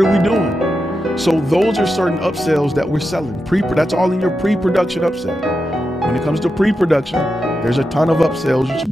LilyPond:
<<
  \new Staff \with { instrumentName = "Grand piano" } { \time 3/4 \key b \major \tempo 4 = 102 <e' g' b' e''>8 <dis' dis''>8 <cis' g' cis''>8. <b g' b'>4 <e' e''>16 | <fis' b' dis'' fis''>8 <dis' dis''>8 <fis' dis'' fis''>4. r8 | <fis' b' dis'' fis''>8 <dis' dis''>8 <cis' fis' cis''>8. <b b'>8 <b b'>8 <cis' cis''>16 | <dis' gis' b' dis''>8 <fis' fis''>8 <gis' b' gis''>4. r8 |
<fis' cis'' fis''>8 <dis' gis' dis''>4~ <dis' gis' dis''>16 <cis' cis''>16 <cis' gis' cis''>8. <e' e''>16 | }
  \new Staff \with { instrumentName = "Grand piano" } { \clef bass \time 3/4 \key b \major <e,, e,>8 b,8 e8 g4. | <fis,, fis,>8 dis8 fis8 dis8 <dis,, dis,>8 ais,8 | <b,, b,>8 fis8 b,8 fis4. | <e,, e,>8 b,8 e8 gis4. |
<ais,, ais,>8 e8 ais,8 e4. | }
>>